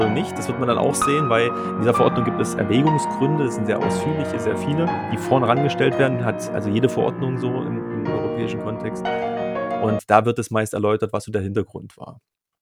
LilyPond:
<<
  \new Staff \with { instrumentName = "Grand piano" } { \time 6/8 \key ees \minor \tempo 4. = 60 ges''4. ees'''4. | d'''4. bes''4. | bes'4. aes''4 f''8 | ees''4. r4. |
<ees' ges' bes'>4. <bes' ees'' ges''>16 f''16 ees''16 des''16 f''16 ees''16 | }
  \new Staff \with { instrumentName = "Grand piano" } { \clef bass \time 6/8 \key ees \minor <ges,, ges,>16 ges16 des'16 bes16 ges16 des'8 ges16 des'16 bes16 ges16 des'16 | <f,, f,>16 aes16 f'16 bes16 aes16 f'8 aes16 f'16 bes16 aes16 f'16 | <ges,, ges,>16 ges16 ees'16 bes16 ges16 ees'16 aes,,16 f16 f'16 ces'16 f16 f'16 | bes,,16 ges16 ees'16 bes16 ges16 ees'16 bes,,16 f16 d'16 bes16 f16 d'16 |
ees,16 bes16 ges16 ees'16 bes16 ges16 bes,16 bes16 ges16 ees'16 bes16 ges16 | }
>>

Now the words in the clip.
oder nicht. Das wird man dann auch sehen, weil in dieser Verordnung gibt es Erwägungsgründe, das sind sehr ausführliche, sehr viele, die vorne rangestellt werden, hat also jede Verordnung so im im europäischen Kontext. Und da wird es meist erläutert, was so der Hintergrund war.